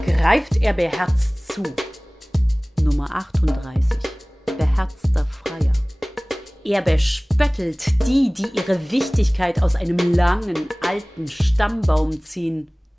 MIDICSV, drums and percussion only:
0, 0, Header, 1, 2, 480
1, 0, Start_track
1, 0, Tempo, 566038
1, 68, Time_signature, 4, 2, 24, 8
1, 10423, End_track
2, 0, Start_track
2, 0, Title_t, "Drums"
2, 67, Note_on_c, 9, 82, 75
2, 68, Note_on_c, 9, 36, 119
2, 68, Note_on_c, 9, 42, 83
2, 152, Note_off_c, 9, 82, 0
2, 153, Note_off_c, 9, 36, 0
2, 153, Note_off_c, 9, 42, 0
2, 192, Note_on_c, 9, 82, 52
2, 277, Note_off_c, 9, 82, 0
2, 311, Note_on_c, 9, 82, 52
2, 396, Note_off_c, 9, 82, 0
2, 434, Note_on_c, 9, 82, 74
2, 437, Note_on_c, 9, 36, 94
2, 519, Note_off_c, 9, 82, 0
2, 521, Note_off_c, 9, 36, 0
2, 544, Note_on_c, 9, 82, 62
2, 549, Note_on_c, 9, 42, 74
2, 629, Note_off_c, 9, 82, 0
2, 634, Note_off_c, 9, 42, 0
2, 676, Note_on_c, 9, 82, 50
2, 760, Note_off_c, 9, 82, 0
2, 789, Note_on_c, 9, 38, 116
2, 791, Note_on_c, 9, 82, 56
2, 874, Note_off_c, 9, 38, 0
2, 876, Note_off_c, 9, 82, 0
2, 916, Note_on_c, 9, 36, 95
2, 916, Note_on_c, 9, 82, 69
2, 1000, Note_off_c, 9, 82, 0
2, 1001, Note_off_c, 9, 36, 0
2, 1029, Note_on_c, 9, 82, 78
2, 1031, Note_on_c, 9, 42, 73
2, 1114, Note_off_c, 9, 82, 0
2, 1115, Note_off_c, 9, 42, 0
2, 1156, Note_on_c, 9, 82, 46
2, 1241, Note_off_c, 9, 82, 0
2, 1269, Note_on_c, 9, 38, 65
2, 1354, Note_off_c, 9, 38, 0
2, 1396, Note_on_c, 9, 82, 61
2, 1397, Note_on_c, 9, 37, 92
2, 1481, Note_off_c, 9, 37, 0
2, 1481, Note_off_c, 9, 82, 0
2, 1505, Note_on_c, 9, 82, 64
2, 1510, Note_on_c, 9, 38, 111
2, 1510, Note_on_c, 9, 42, 82
2, 1590, Note_off_c, 9, 82, 0
2, 1595, Note_off_c, 9, 38, 0
2, 1595, Note_off_c, 9, 42, 0
2, 1639, Note_on_c, 9, 82, 58
2, 1724, Note_off_c, 9, 82, 0
2, 1877, Note_on_c, 9, 82, 79
2, 1962, Note_off_c, 9, 82, 0
2, 1987, Note_on_c, 9, 82, 76
2, 1988, Note_on_c, 9, 36, 119
2, 1988, Note_on_c, 9, 42, 86
2, 2072, Note_off_c, 9, 82, 0
2, 2073, Note_off_c, 9, 36, 0
2, 2073, Note_off_c, 9, 42, 0
2, 2113, Note_on_c, 9, 82, 51
2, 2197, Note_off_c, 9, 82, 0
2, 2230, Note_on_c, 9, 82, 52
2, 2315, Note_off_c, 9, 82, 0
2, 2354, Note_on_c, 9, 82, 77
2, 2357, Note_on_c, 9, 36, 95
2, 2439, Note_off_c, 9, 82, 0
2, 2441, Note_off_c, 9, 36, 0
2, 2465, Note_on_c, 9, 82, 62
2, 2470, Note_on_c, 9, 42, 76
2, 2550, Note_off_c, 9, 82, 0
2, 2554, Note_off_c, 9, 42, 0
2, 2596, Note_on_c, 9, 82, 49
2, 2681, Note_off_c, 9, 82, 0
2, 2711, Note_on_c, 9, 82, 52
2, 2796, Note_off_c, 9, 82, 0
2, 2836, Note_on_c, 9, 36, 97
2, 2836, Note_on_c, 9, 82, 74
2, 2920, Note_off_c, 9, 82, 0
2, 2921, Note_off_c, 9, 36, 0
2, 2949, Note_on_c, 9, 65, 76
2, 2949, Note_on_c, 9, 82, 74
2, 2950, Note_on_c, 9, 42, 71
2, 3034, Note_off_c, 9, 65, 0
2, 3034, Note_off_c, 9, 82, 0
2, 3035, Note_off_c, 9, 42, 0
2, 3076, Note_on_c, 9, 82, 47
2, 3160, Note_off_c, 9, 82, 0
2, 3187, Note_on_c, 9, 36, 92
2, 3272, Note_off_c, 9, 36, 0
2, 3316, Note_on_c, 9, 82, 59
2, 3317, Note_on_c, 9, 37, 94
2, 3401, Note_off_c, 9, 37, 0
2, 3401, Note_off_c, 9, 82, 0
2, 3424, Note_on_c, 9, 82, 65
2, 3430, Note_on_c, 9, 38, 110
2, 3430, Note_on_c, 9, 42, 80
2, 3509, Note_off_c, 9, 82, 0
2, 3515, Note_off_c, 9, 38, 0
2, 3515, Note_off_c, 9, 42, 0
2, 3559, Note_on_c, 9, 82, 58
2, 3643, Note_off_c, 9, 82, 0
2, 3796, Note_on_c, 9, 65, 77
2, 3796, Note_on_c, 9, 82, 77
2, 3798, Note_on_c, 9, 38, 71
2, 3881, Note_off_c, 9, 65, 0
2, 3881, Note_off_c, 9, 82, 0
2, 3883, Note_off_c, 9, 38, 0
2, 3906, Note_on_c, 9, 82, 76
2, 3908, Note_on_c, 9, 36, 119
2, 3908, Note_on_c, 9, 42, 81
2, 3991, Note_off_c, 9, 82, 0
2, 3993, Note_off_c, 9, 36, 0
2, 3993, Note_off_c, 9, 42, 0
2, 4031, Note_on_c, 9, 82, 52
2, 4116, Note_off_c, 9, 82, 0
2, 4150, Note_on_c, 9, 82, 51
2, 4235, Note_off_c, 9, 82, 0
2, 4273, Note_on_c, 9, 82, 76
2, 4276, Note_on_c, 9, 36, 90
2, 4358, Note_off_c, 9, 82, 0
2, 4361, Note_off_c, 9, 36, 0
2, 4383, Note_on_c, 9, 82, 62
2, 4390, Note_on_c, 9, 42, 76
2, 4468, Note_off_c, 9, 82, 0
2, 4475, Note_off_c, 9, 42, 0
2, 4514, Note_on_c, 9, 82, 49
2, 4599, Note_off_c, 9, 82, 0
2, 4629, Note_on_c, 9, 38, 119
2, 4630, Note_on_c, 9, 82, 53
2, 4714, Note_off_c, 9, 38, 0
2, 4714, Note_off_c, 9, 82, 0
2, 4754, Note_on_c, 9, 82, 76
2, 4756, Note_on_c, 9, 36, 98
2, 4839, Note_off_c, 9, 82, 0
2, 4841, Note_off_c, 9, 36, 0
2, 4869, Note_on_c, 9, 82, 76
2, 4870, Note_on_c, 9, 42, 74
2, 4954, Note_off_c, 9, 82, 0
2, 4955, Note_off_c, 9, 42, 0
2, 4996, Note_on_c, 9, 82, 48
2, 5081, Note_off_c, 9, 82, 0
2, 5109, Note_on_c, 9, 38, 68
2, 5194, Note_off_c, 9, 38, 0
2, 5236, Note_on_c, 9, 37, 94
2, 5236, Note_on_c, 9, 82, 60
2, 5321, Note_off_c, 9, 37, 0
2, 5321, Note_off_c, 9, 82, 0
2, 5345, Note_on_c, 9, 82, 67
2, 5349, Note_on_c, 9, 38, 112
2, 5349, Note_on_c, 9, 42, 82
2, 5430, Note_off_c, 9, 82, 0
2, 5434, Note_off_c, 9, 38, 0
2, 5434, Note_off_c, 9, 42, 0
2, 5479, Note_on_c, 9, 82, 55
2, 5563, Note_off_c, 9, 82, 0
2, 5717, Note_on_c, 9, 82, 77
2, 5801, Note_off_c, 9, 82, 0
2, 5827, Note_on_c, 9, 82, 74
2, 5828, Note_on_c, 9, 36, 118
2, 5828, Note_on_c, 9, 42, 85
2, 5912, Note_off_c, 9, 82, 0
2, 5913, Note_off_c, 9, 36, 0
2, 5913, Note_off_c, 9, 42, 0
2, 5952, Note_on_c, 9, 82, 50
2, 6037, Note_off_c, 9, 82, 0
2, 6070, Note_on_c, 9, 82, 51
2, 6155, Note_off_c, 9, 82, 0
2, 6194, Note_on_c, 9, 82, 75
2, 6196, Note_on_c, 9, 36, 97
2, 6279, Note_off_c, 9, 82, 0
2, 6281, Note_off_c, 9, 36, 0
2, 6305, Note_on_c, 9, 82, 62
2, 6309, Note_on_c, 9, 42, 76
2, 6390, Note_off_c, 9, 82, 0
2, 6394, Note_off_c, 9, 42, 0
2, 6436, Note_on_c, 9, 82, 50
2, 6521, Note_off_c, 9, 82, 0
2, 6551, Note_on_c, 9, 82, 54
2, 6635, Note_off_c, 9, 82, 0
2, 6675, Note_on_c, 9, 82, 71
2, 6676, Note_on_c, 9, 36, 96
2, 6760, Note_off_c, 9, 82, 0
2, 6761, Note_off_c, 9, 36, 0
2, 6789, Note_on_c, 9, 65, 77
2, 6789, Note_on_c, 9, 82, 75
2, 6790, Note_on_c, 9, 42, 75
2, 6874, Note_off_c, 9, 65, 0
2, 6874, Note_off_c, 9, 82, 0
2, 6875, Note_off_c, 9, 42, 0
2, 6916, Note_on_c, 9, 82, 48
2, 7001, Note_off_c, 9, 82, 0
2, 7156, Note_on_c, 9, 37, 94
2, 7156, Note_on_c, 9, 82, 57
2, 7241, Note_off_c, 9, 37, 0
2, 7241, Note_off_c, 9, 82, 0
2, 7265, Note_on_c, 9, 82, 67
2, 7269, Note_on_c, 9, 38, 107
2, 7269, Note_on_c, 9, 42, 84
2, 7349, Note_off_c, 9, 82, 0
2, 7354, Note_off_c, 9, 38, 0
2, 7354, Note_off_c, 9, 42, 0
2, 7399, Note_on_c, 9, 82, 57
2, 7484, Note_off_c, 9, 82, 0
2, 7637, Note_on_c, 9, 65, 79
2, 7637, Note_on_c, 9, 82, 76
2, 7639, Note_on_c, 9, 38, 68
2, 7722, Note_off_c, 9, 65, 0
2, 7722, Note_off_c, 9, 82, 0
2, 7723, Note_off_c, 9, 38, 0
2, 7747, Note_on_c, 9, 82, 77
2, 7748, Note_on_c, 9, 36, 123
2, 7748, Note_on_c, 9, 42, 86
2, 7832, Note_off_c, 9, 82, 0
2, 7833, Note_off_c, 9, 36, 0
2, 7833, Note_off_c, 9, 42, 0
2, 7871, Note_on_c, 9, 82, 51
2, 7956, Note_off_c, 9, 82, 0
2, 7990, Note_on_c, 9, 82, 53
2, 8075, Note_off_c, 9, 82, 0
2, 8113, Note_on_c, 9, 82, 75
2, 8117, Note_on_c, 9, 36, 92
2, 8197, Note_off_c, 9, 82, 0
2, 8201, Note_off_c, 9, 36, 0
2, 8224, Note_on_c, 9, 82, 65
2, 8230, Note_on_c, 9, 42, 75
2, 8309, Note_off_c, 9, 82, 0
2, 8315, Note_off_c, 9, 42, 0
2, 8355, Note_on_c, 9, 82, 51
2, 8440, Note_off_c, 9, 82, 0
2, 8469, Note_on_c, 9, 38, 109
2, 8470, Note_on_c, 9, 82, 51
2, 8554, Note_off_c, 9, 38, 0
2, 8555, Note_off_c, 9, 82, 0
2, 8594, Note_on_c, 9, 82, 74
2, 8596, Note_on_c, 9, 36, 96
2, 8679, Note_off_c, 9, 82, 0
2, 8681, Note_off_c, 9, 36, 0
2, 8709, Note_on_c, 9, 82, 77
2, 8712, Note_on_c, 9, 42, 74
2, 8794, Note_off_c, 9, 82, 0
2, 8796, Note_off_c, 9, 42, 0
2, 8835, Note_on_c, 9, 82, 48
2, 8920, Note_off_c, 9, 82, 0
2, 8950, Note_on_c, 9, 38, 65
2, 9035, Note_off_c, 9, 38, 0
2, 9076, Note_on_c, 9, 82, 59
2, 9077, Note_on_c, 9, 37, 96
2, 9161, Note_off_c, 9, 82, 0
2, 9162, Note_off_c, 9, 37, 0
2, 9185, Note_on_c, 9, 82, 67
2, 9190, Note_on_c, 9, 38, 108
2, 9190, Note_on_c, 9, 42, 81
2, 9270, Note_off_c, 9, 82, 0
2, 9275, Note_off_c, 9, 38, 0
2, 9275, Note_off_c, 9, 42, 0
2, 9318, Note_on_c, 9, 82, 55
2, 9403, Note_off_c, 9, 82, 0
2, 9556, Note_on_c, 9, 82, 78
2, 9641, Note_off_c, 9, 82, 0
2, 9668, Note_on_c, 9, 36, 118
2, 9668, Note_on_c, 9, 42, 80
2, 9668, Note_on_c, 9, 82, 78
2, 9753, Note_off_c, 9, 36, 0
2, 9753, Note_off_c, 9, 42, 0
2, 9753, Note_off_c, 9, 82, 0
2, 9793, Note_on_c, 9, 82, 50
2, 9878, Note_off_c, 9, 82, 0
2, 9910, Note_on_c, 9, 82, 52
2, 9995, Note_off_c, 9, 82, 0
2, 10034, Note_on_c, 9, 82, 75
2, 10037, Note_on_c, 9, 36, 93
2, 10118, Note_off_c, 9, 82, 0
2, 10121, Note_off_c, 9, 36, 0
2, 10144, Note_on_c, 9, 82, 61
2, 10149, Note_on_c, 9, 42, 77
2, 10229, Note_off_c, 9, 82, 0
2, 10234, Note_off_c, 9, 42, 0
2, 10275, Note_on_c, 9, 82, 49
2, 10360, Note_off_c, 9, 82, 0
2, 10390, Note_on_c, 9, 82, 54
2, 10423, Note_off_c, 9, 82, 0
2, 10423, End_track
0, 0, End_of_file